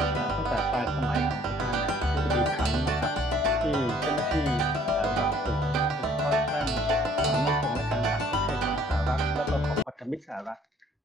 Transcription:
Already playing: upright bass D2, five-string banjo B3 D4, steel-string acoustic guitar D5
0.00 five-string banjo G3, mandolin G5
0.15 five-string banjo B3, steel-string acoustic guitar B4
0.28 upright bass G1, five-string banjo G3
0.45 five-string banjo B3
0.57 five-string banjo G3, mandolin B3 G4 D5 G5
0.73 five-string banjo D4
0.87 upright bass D2, five-string banjo G3
1.02 five-string banjo B3
1.15 mandolin B3 G4 D5 G5, five-string banjo D4
1.31 five-string banjo G4
1.44 upright bass G1, five-string banjo G3
1.60 five-string banjo B3, steel-string acoustic guitar B4
1.73 mandolin B3 G4 D5 G5, five-string banjo D4, steel-string acoustic guitar D5
1.88 five-string banjo G3, steel-string acoustic guitar G5
2.01 upright bass D2, five-string banjo B3, steel-string acoustic guitar F#5
2.17 five-string banjo G3, steel-string acoustic guitar A4
2.30 mandolin B3 G4 D5 G5, five-string banjo D4, steel-string acoustic guitar D5
2.46 five-string banjo G4, steel-string acoustic guitar G5
2.59 upright bass D2, five-string banjo G3, steel-string acoustic guitar F#5
2.65 five-string banjo A3
2.74 five-string banjo D4, steel-string acoustic guitar G5
2.87 mandolin A3 F#4 D5 A5, five-string banjo D4, steel-string acoustic guitar A5
3.02 five-string banjo D4, steel-string acoustic guitar G5
3.16 upright bass B1, five-string banjo D4, steel-string acoustic guitar F#5
3.31 five-string banjo D4, steel-string acoustic guitar E5
3.44 upright bass A1, mandolin A3 F#4 D5 A5, five-string banjo D4, steel-string acoustic guitar D5
3.60 five-string banjo A3, steel-string acoustic guitar C5
3.73 upright bass G1, five-string banjo G3, steel-string acoustic guitar B4
3.89 five-string banjo B3, steel-string acoustic guitar C5
4.02 mandolin B3 G4 D5 G5, five-string banjo G4, steel-string acoustic guitar D5
4.17 five-string banjo B3, steel-string acoustic guitar D#5
4.31 upright bass D2, five-string banjo G4, steel-string acoustic guitar D5
4.46 five-string banjo B3, steel-string acoustic guitar F#5
4.59 mandolin B3 G4 D5 G5, five-string banjo G4, steel-string acoustic guitar G5
4.74 five-string banjo G3, steel-string acoustic guitar E5
4.88 upright bass G1, five-string banjo G3, steel-string acoustic guitar D5
5.04 five-string banjo B3, steel-string acoustic guitar C5
5.16 five-string banjo G3, mandolin B3 G4 D5 G5, steel-string acoustic guitar B4
5.32 five-string banjo D4, steel-string acoustic guitar B4
5.45 upright bass D2, five-string banjo G3
5.62 five-string banjo B3
5.74 mandolin B3 G4 D5 G5, five-string banjo D4
5.90 five-string banjo G4
6.03 upright bass D2, five-string banjo A3, steel-string acoustic guitar D5
6.19 five-string banjo D4, steel-string acoustic guitar E5
6.31 mandolin A3 F#4 D5 A5, five-string banjo A3, steel-string acoustic guitar F#5
6.48 five-string banjo D4, steel-string acoustic guitar G5
6.60 upright bass A1, five-string banjo G3, steel-string acoustic guitar F#5
6.67 five-string banjo A3
6.76 five-string banjo D4, steel-string acoustic guitar E5
6.89 mandolin A3 F#4 D5 A5, five-string banjo D4, steel-string acoustic guitar C5
7.05 five-string banjo D4, steel-string acoustic guitar E5
7.18 upright bass D2, five-string banjo G3, steel-string acoustic guitar F#5
7.24 five-string banjo A3
7.34 five-string banjo D4, steel-string acoustic guitar A5
7.47 mandolin A3 F#4 D5 A5, five-string banjo D4, steel-string acoustic guitar B5
7.63 five-string banjo D4, steel-string acoustic guitar G#5
7.75 upright bass A1, five-string banjo D4, steel-string acoustic guitar A5
7.91 five-string banjo A3, steel-string acoustic guitar D5
8.03 mandolin A3 F#4 D5 A5, five-string banjo D4, steel-string acoustic guitar F#5
8.20 five-string banjo D4, steel-string acoustic guitar A5
8.33 upright bass G1, five-string banjo G3, steel-string acoustic guitar B5
8.49 five-string banjo B3, steel-string acoustic guitar A5
8.61 mandolin B3 G4 D5 G5, five-string banjo D4, steel-string acoustic guitar F#5
8.77 five-string banjo G4, steel-string acoustic guitar G5
8.90 upright bass D2, five-string banjo D4
9.06 five-string banjo G3
9.18 mandolin B3 G4 D5 G5, five-string banjo D4
9.36 five-string banjo B3
9.47 upright bass D2, steel-string acoustic guitar D3, five-string banjo D4
9.64 five-string banjo D4
9.76 upright bass C2, steel-string acoustic guitar D3 A3 D4 F#4, five-string banjo D4

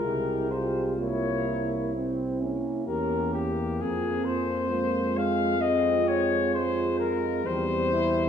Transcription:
Already playing: euphonium G#3, flugelhorn A#4
0.02 tuba C2, french horn section E4, trombone section G4
0.50 trombone section F4, french horn section G4, flugelhorn C5
0.97 euphonium A#3, trombone section E4, french horn section F4, flugelhorn C#5
1.47 french horn section E4
1.95 trombone section C4, euphonium C4
2.41 trombone section A#3, euphonium C#4
2.86 tuba E2, euphonium C#4, french horn section G4, flugelhorn A#4
3.33 flugelhorn G4
3.79 tuba F2, euphonium C4, french horn section F4, flugelhorn G#4
4.25 flugelhorn C5
4.69 trombone section G#3, euphonium A#3, french horn section F4
5.16 euphonium G#3, flugelhorn F5
5.61 euphonium G#3, trombone section C4, flugelhorn D#5
6.07 flugelhorn C#5
6.54 trombone section G#3, flugelhorn C5
6.99 flugelhorn A#4
7.46 tuba E2, euphonium G3, trombone section C4, french horn section G4, flugelhorn C5
7.91 trombone section E4

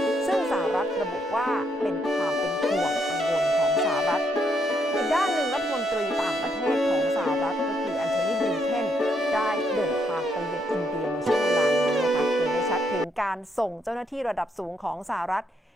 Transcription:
Already playing: fiddle C#5
0.06 ukulele C#4 E4 A4
0.31 ukulele C#4 E4 A4 B4, fiddle B4
0.64 ukulele C#4 E4 A4
0.89 fiddle A4
1.46 ukulele C#4 E4 A4 B4
1.80 ukulele C#4 E4 A4
2.04 ukulele D4 F#4 A4 D5, fiddle D5
2.37 ukulele D4 F#4 D5
2.61 ukulele D4 F#4 A4 D5, fiddle F#5
2.96 ukulele D4 F#4 D5
3.20 fiddle E5
3.76 ukulele D4 F#4 A4 D5, fiddle D5
4.10 ukulele D4 F#4 D5
4.36 ukulele D4 E4 G#4 B4, fiddle D5
4.70 ukulele D4 E4 B4
4.93 ukulele D4 E4 G#4 B4, fiddle F#5
5.26 ukulele D4 E4 B4
5.54 fiddle E5
6.10 ukulele D4 E4 G#4 B4, fiddle E5
6.44 ukulele D4 E4 B4
6.66 ukulele C#4 E4 A4 C#5
6.71 fiddle C#5
7.01 ukulele C#4 E4 C#5
7.25 ukulele C#4 E4 A4 C#5, fiddle A4
7.59 ukulele C#4 E4 C#5
7.87 fiddle E5
8.40 ukulele C#4 E4 A4 C#5
8.46 fiddle C#5
8.74 ukulele C#4 E4 C#5
8.99 ukulele D4 F#4 A4 D5, fiddle D5
9.32 ukulele D4 F#4 D5
9.56 ukulele D4 F#4 A4 D5, fiddle B4
9.90 ukulele D4 F#4 D5
10.17 fiddle A4
10.69 ukulele D4 F#4 A4 D5
11.04 ukulele D4 F#4 D5
11.26 steel-string acoustic guitar B3, ukulele D4 F#4 A4 B4
11.31 fiddle D5
11.61 ukulele D4 F#4 A4
11.85 ukulele D4 F#4 A4 B4, fiddle B4
12.18 ukulele D4 F#4 A4
12.46 fiddle A4
13.00 ukulele D4 F#4 B4

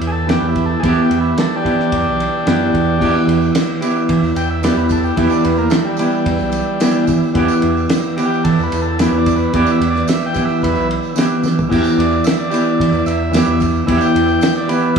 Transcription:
Already playing: clean electric guitar E3 B3 E4 G4, tonewheel organ B4 E5 G5 E6
0.01 fingered electric bass E2, ride
0.07 transistor combo organ G#4
0.12 transistor combo organ A4
0.27 clean electric guitar E3 B3 E4 G4, transistor combo organ G4, snare, ride
0.41 fingered electric bass E2
0.49 transistor combo organ E4
0.56 kick, ride
0.66 transistor combo organ A4
0.80 fingered electric bass E2, clean electric guitar E3, transistor combo organ G#4, kick, ride
0.84 clean electric guitar B3 E4 G4, transistor combo organ A4
1.02 transistor combo organ G4
1.10 fingered electric bass E2, ride
1.21 transistor combo organ E4
1.38 transistor combo organ A4, snare, ride
1.56 transistor combo organ D4 G4
1.64 clean electric guitar E3 B3 E4 G4, kick, ride
1.80 snare
1.92 fingered electric bass E2, kick, ride
2.06 fingered electric bass B1
2.20 ride
2.45 fingered electric bass F#2, clean electric guitar E3 B3 E4 G4, snare, ride
2.74 fingered electric bass E2, kick, ride
2.99 fingered electric bass E2, clean electric guitar E3 B3 E4 G4, kick, tambourine, crash
3.27 fingered electric bass E2, ride, tambourine
3.42 tambourine
3.55 snare, ride, tambourine
3.81 clean electric guitar E3 B3 E4 G4, ride, tambourine
3.96 tambourine
4.09 fingered electric bass E3, kick, ride
4.22 fingered electric bass E2, tambourine
4.36 fingered electric bass E2, transistor combo organ G5, ride, tambourine
4.50 transistor combo organ E5
4.62 clean electric guitar E3 B3 E4 G4, transistor combo organ D5, snare, ride, tambourine
4.77 fingered electric bass E2, transistor combo organ B4, tambourine
4.89 transistor combo organ A4, kick, ride, tambourine
5.03 transistor combo organ G4, tambourine
5.16 fingered electric bass E2, clean electric guitar E3 B3 E4 G4, transistor combo organ E4, kick, ride, tambourine
5.30 transistor combo organ D4, tambourine
5.44 fingered electric bass E2, transistor combo organ B3, ride
5.57 transistor combo organ A#3, tambourine
5.70 transistor combo organ A3, snare, ride, tambourine
5.85 transistor combo organ G3
5.97 transistor combo organ G3, clean electric guitar B3 E4 G4, ride, tambourine
6.01 clean electric guitar E3
6.11 tambourine
6.26 fingered electric bass E2, kick, ride
6.38 fingered electric bass B1, tambourine
6.52 ride, tambourine
6.80 clean electric guitar E3 B3 E4 G4, snare, ride, tambourine
6.94 tambourine
7.07 fingered electric bass E3, kick, ride, tambourine
7.22 tambourine
7.34 fingered electric bass E2, clean electric guitar E3 B3 E4 G4, kick, ride, tambourine
7.48 tambourine
7.62 fingered electric bass E2, ride, tambourine
7.77 tambourine
7.89 snare, ride, tambourine
8.17 clean electric guitar E3 B3 E4 G4, ride, tambourine
8.26 transistor combo organ G4
8.32 tambourine
8.44 fingered electric bass E3, transistor combo organ A4, kick, ride
8.59 fingered electric bass E2, tambourine
8.63 transistor combo organ B4
8.72 fingered electric bass E2, ride, tambourine
8.82 transistor combo organ A4
8.99 clean electric guitar E3 B3 E4 G4, transistor combo organ B4, snare, ride, tambourine
9.12 fingered electric bass E2, tambourine
9.18 transistor combo organ D5
9.26 kick, ride, tambourine
9.36 transistor combo organ B4, tambourine
9.53 fingered electric bass E2, clean electric guitar E3 B3 E4 G4, transistor combo organ D5, kick, ride, tambourine
9.66 tambourine
9.71 transistor combo organ E5
9.80 fingered electric bass E2, ride, tambourine
9.91 transistor combo organ D5
9.95 snare, tambourine
10.08 transistor combo organ E5, snare, ride, tambourine
10.26 transistor combo organ G5
10.34 clean electric guitar E3 B3 E4 G4, kick, ride, tambourine
10.45 transistor combo organ E5, tambourine
10.62 fingered electric bass E2, transistor combo organ B4 E5, kick, ride, tambourine
10.75 fingered electric bass B1, tambourine
10.91 ride
11.03 tambourine
11.15 clean electric guitar E3 B3 E4 G4, snare, ride, tambourine
11.30 tambourine
11.43 fingered electric bass E3, snare, tambourine
11.58 floor tom, tambourine
11.69 fingered electric bass E2, clean electric guitar E3 B3 E4 G4, kick, crash, tambourine
11.84 tambourine
11.98 fingered electric bass E2, transistor combo organ D5, ride, tambourine
12.11 tambourine
12.24 transistor combo organ E5, snare, ride, tambourine
12.37 transistor combo organ D5
12.51 clean electric guitar E3 B3 E4 G4, ride, tambourine
12.65 tambourine
12.80 fingered electric bass E3, kick, ride
12.92 fingered electric bass E2, tambourine
13.06 fingered electric bass E2, transistor combo organ E5, ride, tambourine
13.32 clean electric guitar E3 B3 E4 G4, snare, ride, tambourine
13.46 fingered electric bass E2, tambourine
13.60 kick, ride, tambourine
13.73 tambourine
13.86 fingered electric bass E2, clean electric guitar E3 B3 E4 G4, transistor combo organ E5, kick, ride, tambourine
13.97 transistor combo organ F#5, tambourine
14.01 transistor combo organ G5
14.15 fingered electric bass E2, ride, tambourine
14.28 tambourine
14.41 snare, ride, tambourine
14.57 transistor combo organ D5
14.68 clean electric guitar E3 B3 E4 G4, transistor combo organ B4, ride, tambourine
14.82 tambourine

